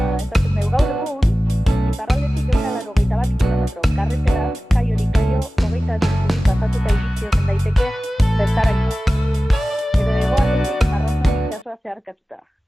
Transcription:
0.00 0.26 B1 loud
0.00 0.13 F#3 medium
0.00 0.14 B3 medium
0.00 0.14 D4 medium
0.00 0.14 F#4 loud
0.19 closed hi-hat medium
0.35 0.75 F#1 medium
0.35 kick loud
0.35 cross-stick loud
0.35 closed hi-hat medium
0.62 closed hi-hat medium
0.79 1.01 F#3 medium
0.79 1.01 B3 medium
0.79 1.01 D4 medium
0.79 1.02 F#4 loud
0.79 kick loud
0.79 closed hi-hat medium
1.06 closed hi-hat medium
1.23 1.62 A1 loud
1.23 kick loud
1.23 closed hi-hat medium
1.50 closed hi-hat medium
1.66 1.91 B1 loud
1.66 1.88 A3 medium
1.66 1.88 C#4 medium
1.66 1.88 E4 medium
1.66 1.89 A4 medium
1.66 kick loud
1.66 closed hi-hat medium
1.93 closed hi-hat medium
2.10 2.49 C#2 medium
2.10 kick loud
2.10 cross-stick loud
2.10 closed hi-hat medium
2.37 closed hi-hat medium
2.53 2.75 A3 medium
2.53 2.75 C#4 loud
2.53 2.75 E4 loud
2.53 2.76 A4 medium
2.53 kick loud
2.53 open hi-hat medium
2.81 muted clean electric guitar stroke soft
2.81 closed hi-hat medium
2.97 3.36 B1 medium
2.97 kick loud
2.97 closed hi-hat medium
3.24 closed hi-hat soft
3.40 3.65 B1 loud
3.40 3.62 F#3 medium
3.40 3.62 B3 medium
3.40 3.63 D4 medium
3.40 3.63 F#4 loud
3.40 kick loud
3.40 closed hi-hat medium
3.67 closed hi-hat medium
3.83 4.47 D2 loud
3.83 kick loud
3.83 cross-stick loud
3.83 closed hi-hat medium
4.10 closed hi-hat soft
4.27 4.49 F#3 medium
4.27 4.49 B3 medium
4.27 4.49 D4 loud
4.27 4.50 F#4 loud
4.27 kick loud
4.27 closed hi-hat medium
4.55 closed hi-hat medium
4.71 5.10 A1 loud
4.71 kick loud
4.71 closed hi-hat medium
4.98 closed hi-hat medium
5.14 5.39 C#2 loud
5.14 5.36 A3 medium
5.14 5.36 C#4 medium
5.14 5.37 E4 medium
5.14 5.37 A4 medium
5.14 kick loud
5.14 closed hi-hat medium
5.42 closed hi-hat medium
5.58 5.97 E2 medium
5.58 kick loud
5.58 snare medium
6.01 6.41 F#1 medium
6.01 6.23 A3 medium
6.01 6.23 C#4 medium
6.01 6.24 E4 medium
6.01 6.24 A4 medium
6.01 snare medium
6.29 muted clean electric guitar stroke soft
6.29 snare medium
6.45 7.23 B1 medium
6.45 7.73 D3 medium
6.45 7.73 F#3 medium
6.45 7.73 B3 medium
6.45 7.73 F#4 medium
6.45 kick loud
6.45 closed hi-hat medium
6.73 closed hi-hat medium
6.89 7.10 F#3 medium
6.89 7.11 B3 medium
6.89 7.11 D4 medium
6.89 7.11 F#4 medium
6.89 kick medium
6.89 closed hi-hat medium
7.17 closed hi-hat medium
7.32 7.72 F#1 medium
7.32 kick loud
7.32 cross-stick loud
7.32 closed hi-hat medium
7.59 closed hi-hat medium
7.76 7.98 F#3 medium
7.76 7.98 B3 medium
7.76 7.98 D4 medium
7.76 7.98 F#4 medium
7.76 8.22 B4 medium
7.76 kick medium
7.76 closed hi-hat medium
8.04 closed hi-hat medium
8.19 8.59 A1 loud
8.19 9.48 C#3 medium
8.19 9.48 E3 medium
8.19 9.48 A3 medium
8.19 9.48 E4 medium
8.19 9.55 A4 medium
8.19 kick loud
8.19 closed hi-hat medium
8.47 closed hi-hat medium
8.63 8.88 B1 loud
8.63 8.85 A3 medium
8.63 8.85 C#4 medium
8.63 8.85 E4 medium
8.63 8.86 A4 medium
8.63 kick loud
8.63 closed hi-hat medium
8.91 closed hi-hat medium
9.07 9.46 C#2 medium
9.07 kick loud
9.07 cross-stick loud
9.07 closed hi-hat medium
9.34 closed hi-hat soft
9.50 9.72 A3 medium
9.50 9.72 C#4 medium
9.50 9.73 E4 medium
9.50 9.73 A4 medium
9.50 10.78 D5 medium
9.50 kick medium
9.50 open hi-hat medium
9.78 muted clean electric guitar stroke soft
9.78 closed hi-hat soft
9.93 10.33 B1 medium
9.93 11.22 D3 medium
9.93 11.22 F#3 medium
9.93 11.22 B3 medium
9.93 11.22 F#4 loud
9.93 kick loud
9.93 closed hi-hat medium
10.21 closed hi-hat soft
10.37 10.62 B1 loud
10.37 10.59 F#3 medium
10.37 10.59 B3 medium
10.37 10.60 D4 medium
10.37 10.60 F#4 medium
10.37 kick medium
10.37 closed hi-hat medium
10.64 closed hi-hat medium
10.81 11.44 D2 medium
10.81 kick loud
10.81 cross-stick loud
10.81 closed hi-hat medium
11.08 closed hi-hat medium
11.25 11.46 F#3 medium
11.25 11.46 B3 medium
11.25 11.47 D4 medium
11.25 11.47 F#4 loud
11.25 kick loud
11.25 closed hi-hat medium
11.52 closed hi-hat medium

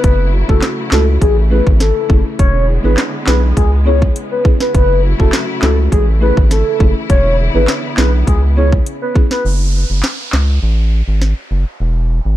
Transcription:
0.00 0.44 F#1 loud
0.00 2.36 C#3 medium
0.00 1.20 F#3 medium
0.00 2.37 A3 medium
0.00 4.71 E4 medium
0.00 0.30 B4 loud
0.00 kick loud
0.00 closed hi-hat medium
0.32 0.39 E4 medium
0.32 0.40 F#4 medium
0.48 0.61 F#1 medium
0.48 0.60 A3 medium
0.48 0.60 C#4 medium
0.48 0.60 E4 medium
0.48 0.60 F#4 medium
0.48 0.61 A4 medium
0.48 kick medium
0.62 snare loud
0.62 clap loud
0.62 closed hi-hat medium
0.91 1.18 C#2 loud
0.91 1.04 A3 medium
0.91 1.04 C#4 medium
0.91 1.05 E4 medium
0.91 1.05 F#4 medium
0.91 1.06 A4 medium
0.91 snare loud
0.91 clap medium
1.21 1.61 A1 loud
1.21 2.38 E3 medium
1.21 1.35 G#4 medium
1.21 kick medium
1.21 closed hi-hat medium
1.50 1.63 A3 medium
1.50 1.63 C#4 medium
1.50 1.64 E4 medium
1.50 1.64 G#4 medium
1.50 1.65 B4 medium
1.67 1.93 G#1 medium
1.67 kick medium
1.80 2.23 A4 medium
1.80 snare medium
1.80 closed hi-hat medium
2.09 2.24 F#1 loud
2.09 2.22 A3 medium
2.09 2.22 C#4 medium
2.09 2.22 E4 medium
2.09 2.23 G#4 medium
2.09 kick loud
2.39 2.79 E1 loud
2.39 3.56 D3 medium
2.39 4.72 G#3 medium
2.39 4.72 B3 medium
2.39 2.65 C#5 loud
2.39 kick loud
2.39 closed hi-hat medium
2.68 2.74 E4 medium
2.68 2.75 G#4 medium
2.83 2.96 G#1 medium
2.83 2.95 B3 medium
2.83 2.95 D4 medium
2.83 2.95 E4 medium
2.83 2.96 G#4 medium
2.83 2.97 B4 medium
2.98 snare loud
2.98 clap loud
2.98 closed hi-hat medium
3.26 3.53 B1 loud
3.26 3.39 B3 medium
3.26 3.40 D4 medium
3.26 3.40 E4 medium
3.26 3.40 G#4 medium
3.26 3.41 B4 medium
3.26 snare loud
3.26 clap loud
3.57 4.09 C#2 loud
3.57 7.06 C#3 medium
3.57 3.71 G#4 medium
3.57 kick medium
3.57 closed hi-hat medium
3.85 3.98 B3 medium
3.85 3.99 C#4 medium
3.85 3.99 E4 medium
3.85 3.99 G#4 medium
3.85 4.00 C#5 medium
4.02 kick loud
4.16 closed hi-hat medium
4.31 4.44 B4 medium
4.44 4.57 B3 medium
4.44 4.57 C#4 medium
4.44 4.58 E4 medium
4.44 4.58 G#4 medium
4.44 kick loud
4.60 4.73 B4 medium
4.60 snare medium
4.74 5.14 F#1 loud
4.74 5.91 F#3 medium
4.74 7.07 A3 medium
4.74 5.91 E4 medium
4.74 5.01 B4 loud
4.74 kick loud
4.74 closed hi-hat medium
5.03 5.10 E4 medium
5.03 5.11 F#4 medium
5.18 5.32 F#1 medium
5.18 5.30 A3 medium
5.18 5.30 C#4 medium
5.18 5.31 E4 medium
5.18 5.31 F#4 medium
5.18 5.32 A4 medium
5.18 kick medium
5.33 snare loud
5.33 clap loud
5.33 closed hi-hat medium
5.62 5.89 C#2 medium
5.62 5.75 A3 medium
5.62 5.75 C#4 medium
5.62 5.75 E4 medium
5.62 5.76 F#4 medium
5.62 5.77 A4 medium
5.62 snare loud
5.62 clap loud
5.92 6.32 A1 loud
5.92 9.42 E3 medium
5.92 9.42 E4 loud
5.92 6.06 G#4 medium
5.92 kick medium
5.92 closed hi-hat medium
6.21 6.34 A3 medium
6.21 6.34 C#4 medium
6.21 6.34 E4 medium
6.21 6.34 G#4 medium
6.21 6.35 B4 medium
6.37 6.63 G#1 medium
6.37 kick medium
6.51 6.93 A4 medium
6.51 snare medium
6.51 closed hi-hat medium
6.79 6.94 F#1 loud
6.79 6.92 A3 medium
6.79 6.93 C#4 medium
6.79 6.93 E4 medium
6.79 6.93 G#4 medium
6.79 kick loud
7.10 7.50 E1 loud
7.10 8.26 D3 medium
7.10 9.43 B3 medium
7.10 7.36 C#5 loud
7.10 kick loud
7.10 closed hi-hat medium
7.38 7.45 E4 medium
7.38 7.46 G#4 medium
7.54 7.67 G#1 medium
7.54 7.65 B3 medium
7.54 7.66 D4 medium
7.54 7.66 E4 medium
7.54 7.66 G#4 medium
7.54 7.67 B4 medium
7.68 snare loud
7.68 clap loud
7.68 closed hi-hat medium
7.97 8.24 B1 loud
7.97 8.10 B3 medium
7.97 8.10 D4 medium
7.97 8.11 E4 medium
7.97 8.11 G#4 medium
7.97 8.12 B4 medium
7.97 snare loud
7.97 clap loud
8.27 8.79 C#2 loud
8.27 9.44 C#3 medium
8.27 8.41 G#4 medium
8.27 kick medium
8.27 closed hi-hat medium
8.56 8.69 B3 medium
8.56 8.69 C#4 medium
8.56 8.69 E4 medium
8.56 8.70 G#4 medium
8.56 8.71 C#5 medium
8.72 kick medium
8.86 closed hi-hat medium
9.02 9.14 B4 medium
9.15 9.28 B3 medium
9.15 9.28 C#4 medium
9.15 9.28 E4 medium
9.15 9.29 G#4 medium
9.15 kick loud
9.31 9.44 B4 medium
9.31 snare medium
9.45 9.85 F#1 loud
9.45 downlifter medium
9.90 10.02 F#1 medium
10.03 snare loud
10.03 clap medium
10.33 10.59 C#2 medium
10.33 snare loud
10.33 clap medium
10.63 11.02 A1 loud
11.08 11.34 G#1 medium
11.22 snare medium
11.51 11.65 F#1 medium
11.80 12.20 E1 loud
12.25 12.36 G#1 medium

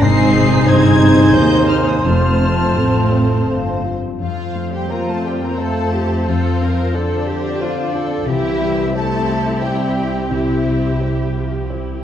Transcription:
0.01 0.65 G#1 loud
0.01 0.65 G#2 medium
0.01 0.66 G#2 loud
0.01 2.07 C3 medium
0.01 0.66 C4 medium
0.01 1.87 D#4 loud
0.01 2.07 D#4 medium
0.01 1.35 D#4 loud
0.01 1.87 G#4 loud
0.01 0.67 G#4 loud
0.01 3.83 C5 medium
0.01 0.66 C5 medium
0.01 2.04 G#5 medium
0.01 0.67 C7 loud
0.34 0.86 C4 medium
0.66 1.33 G1 loud
0.66 1.33 G2 medium
0.66 1.00 C4 medium
0.66 2.07 D#4 medium
0.66 1.20 C5 medium
0.66 2.04 C5 medium
0.66 1.34 G#6 loud
1.00 1.34 C4 medium
1.00 1.55 D#4 medium
1.33 2.04 D#2 loud
1.33 2.05 D#2 medium
1.33 2.05 A#3 medium
1.33 2.04 D#4 medium
1.33 1.90 C5 medium
1.33 2.07 D#5 medium
1.33 1.69 G6 loud
1.69 2.05 D#4 medium
1.69 3.12 C5 medium
1.69 1.86 F6 medium
1.88 2.05 D#6 medium
2.04 2.74 F1 medium
2.04 3.44 F2 medium
2.04 4.21 F2 medium
2.04 2.74 F2 medium
2.04 3.82 A3 medium
2.04 4.00 A3 medium
2.04 3.82 C4 medium
2.04 4.00 C4 medium
2.04 3.87 F4 medium
2.04 3.96 C5 medium
2.04 3.87 A5 medium
2.04 3.49 F6 medium
2.40 2.97 C4 soft
2.40 4.55 C4 medium
2.76 3.48 A1 medium
2.76 3.49 A2 medium
2.76 4.91 F4 medium
2.76 3.34 A4 soft
3.12 3.70 C5 soft
3.12 3.85 C5 medium
3.48 4.19 G1 medium
3.48 4.19 G2 medium
3.48 4.06 A4 soft
3.48 5.58 F5 medium
3.85 4.20 F4 soft
3.85 5.24 C5 medium
4.20 6.23 F2 medium
4.20 8.23 F2 medium
4.20 6.27 F2 medium
4.20 4.69 F3 medium
4.20 8.23 C4 medium
4.20 4.69 F4 medium
4.20 8.23 C5 medium
4.20 4.70 F5 medium
4.55 5.11 A3 soft
4.55 6.61 C4 soft
4.71 4.89 G3 medium
4.71 4.90 G4 medium
4.71 4.91 G5 medium
4.89 5.07 A#3 medium
4.89 5.55 F4 medium
4.89 6.95 F4 soft
4.89 5.08 A#4 medium
4.89 5.44 C5 soft
4.89 5.07 A#5 medium
5.06 5.24 A3 medium
5.06 5.25 A4 medium
5.06 5.25 A5 medium
5.24 5.41 G3 medium
5.24 5.42 G4 medium
5.24 5.79 A4 soft
5.24 5.93 C5 soft
5.24 5.42 G5 medium
5.41 5.59 A#3 medium
5.41 5.59 A#4 medium
5.41 5.60 A#5 medium
5.58 6.28 A3 medium
5.58 5.93 A4 medium
5.58 6.28 A4 medium
5.58 6.13 C5 soft
5.58 7.60 F5 medium
5.58 6.28 A5 medium
5.93 6.48 F4 soft
5.93 6.28 G4 medium
5.93 7.27 C5 medium
6.28 8.23 F2 medium
6.28 8.30 F2 medium
6.28 6.95 F3 medium
6.28 6.95 F4 medium
6.28 6.61 A4 medium
6.28 6.95 F5 medium
6.61 7.14 C4 soft
6.61 8.60 C4 soft
6.61 6.95 A#4 medium
6.93 8.26 D3 medium
6.93 8.27 D4 medium
6.93 8.30 F4 medium
6.93 7.28 A4 medium
6.93 7.47 C5 soft
6.93 8.27 D5 medium
7.27 7.61 G4 medium
7.27 7.80 A4 soft
7.27 7.94 C5 medium
7.61 7.94 F4 medium
7.61 8.13 C5 medium
7.61 8.30 F5 medium
7.94 8.27 F4 medium
7.94 8.27 A4 medium
7.94 9.28 C5 medium
8.26 10.26 C2 medium
8.26 12.03 C2 medium
8.26 10.31 C3 medium
8.26 8.94 E3 medium
8.26 10.90 C4 medium
8.26 8.95 E4 medium
8.26 8.95 G4 medium
8.26 10.90 G4 medium
8.26 8.95 E5 medium
8.61 9.15 G3 medium
8.61 10.65 C4 medium
8.94 9.62 A3 medium
8.94 10.31 E4 medium
8.94 11.00 G4 medium
8.94 9.61 A4 medium
8.94 9.49 C5 soft
8.94 9.61 A5 loud
9.28 9.82 G4 medium
9.28 9.96 C5 medium
9.62 10.29 G3 medium
9.62 10.31 G4 medium
9.62 10.17 C5 soft
9.62 10.31 G5 medium
9.62 11.69 G5 medium
9.97 10.52 G4 soft
9.97 11.35 C5 medium
10.30 12.03 C2 medium
10.30 12.03 C3 soft
10.30 11.71 E4 medium
10.30 11.68 E4 medium
10.30 12.02 G4 medium
10.30 11.70 E5 medium
10.65 11.21 G3 soft
10.65 12.03 C4 soft
11.01 11.33 G4 medium
11.01 12.03 G4 soft
11.01 11.56 C5 soft
11.35 11.70 F3 soft
11.35 11.91 G4 soft
11.35 12.03 C5 soft
11.70 12.03 E4 soft
11.70 12.03 C5 soft
11.70 12.03 G5 soft

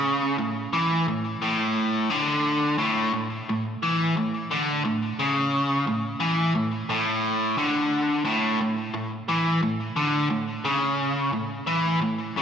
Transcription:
0.00 0.38 C#3 medium
0.39 0.67 A2 medium
0.73 1.07 E3 medium
1.08 1.36 A2 medium
1.42 2.10 A2 medium
2.10 2.78 D3 medium
2.78 3.12 A2 medium
3.14 3.41 A2 medium
3.49 3.76 A2 medium
3.83 4.15 E3 medium
4.17 4.44 A2 medium
4.51 4.84 D3 medium
4.85 5.12 A2 medium
5.19 5.86 C#3 medium
5.87 6.15 A2 medium
6.20 6.54 E3 medium
6.55 6.83 A2 medium
6.90 7.57 A2 medium
7.58 8.24 D3 medium
8.25 8.59 A2 loud
8.61 8.88 A2 medium
8.94 9.22 A2 medium
9.29 9.62 E3 medium
9.63 9.91 A2 medium
9.96 10.30 D3 medium
10.30 10.59 A2 medium
10.65 11.33 C#3 medium
11.33 11.61 A2 medium
11.67 12.01 E3 medium
12.02 12.30 A2 medium
12.37 12.41 C#3 loud

